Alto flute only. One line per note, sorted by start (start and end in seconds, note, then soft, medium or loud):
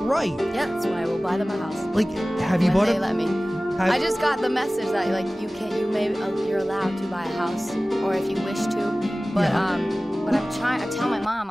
0.00 0.40 D4 medium
0.38 0.60 F4 medium
0.61 1.04 F4 medium
1.02 1.50 G4 medium
1.48 1.72 D#4 medium
1.71 1.95 F4 medium
1.94 2.19 D#4 medium
2.17 2.83 C4 medium
3.07 3.95 F4 medium
3.94 4.41 A4 loud
4.39 4.59 G4 medium
4.60 4.86 G4 medium
4.85 5.26 F4 medium
5.27 5.52 D#4 medium
5.50 5.75 F4 medium
5.73 6.60 G4 medium
7.29 7.47 F4 medium
7.49 7.73 D4 soft
7.71 8.39 G4 medium
8.37 9.03 F4 medium
9.04 9.23 F4 medium
9.26 9.49 D4 soft
9.48 10.15 G4 medium
10.13 10.83 D#4 medium
10.81 11.02 A#4 medium
11.02 11.25 G4 medium